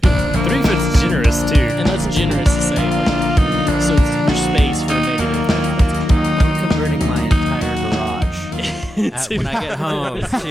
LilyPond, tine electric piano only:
\new Staff \with { instrumentName = "Tine electric piano" } { \clef bass \time 4/4 \key bes \phrygian \tempo 4 = 99 <d f bes d'>8 <d f bes d'>8 <d f bes d'>8 <d f bes d'>8 <d f bes d'>8 <d f bes d'>8 <d f bes d'>8 <d f bes f'>8 | <d f bes d'>8 <d f bes d'>8 <d f bes d'>8 <d f bes f'>8 <d f bes d'>8 <d f bes d'>8 <d f bes d'>8 <ees bes>8~ | <ees bes>8 <ees ges bes ees'>8 <ees ges bes f'>8 <ees ges bes ees'>8 <ees ges bes ees'>8 <ees ges bes ees'>8 <ees ges bes ees'>8 <ees ges bes ees'>8 | <ees ges bes ees'>8 <ees ges bes ees'>8 <ees ges bes ees'>8 <ees ges bes ees'>8 <ees ges bes ees'>8 <ges ees'>8 <ees ges bes f'>8 <ees ges bes ees'>8 | }